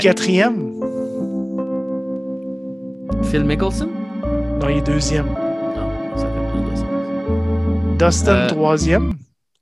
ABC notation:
X:1
M:4/4
L:1/16
Q:"Swing 16ths" 1/4=79
K:Aphr
V:1 name="String section"
z16 | [Agb^c']16- | [Agb^c']12- [Agbc']2 [F,d=c'd']2 |]
V:2 name="Reed electric piano"
A4 [Cc]4 [Cc]6 z2 | [^C^c]6 [Dd]2 [Cc]4 [Ee]4 | [^C^c]4 [Cc]2 [A,A]8 z2 |]
V:3 name="Reed electric piano"
[A,CF]6 [G,CE]8- [G,CE]2 | [G,A,B,]16 | z2 [G,B,^C]6 [G,B,C]2 z4 [F,=CE]2 |]
V:4 name="Sub bass" clef=bass
z16 | A,,,4 z2 B,,,6 z2 G,,, z | A,,,4 z2 E,,6 z2 D,,2 |]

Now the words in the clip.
quatrième? Phil Mickelson? Non, il est deuxième. Ah, ouais, ça fait plus de sens. Dustin, Euh, troisième.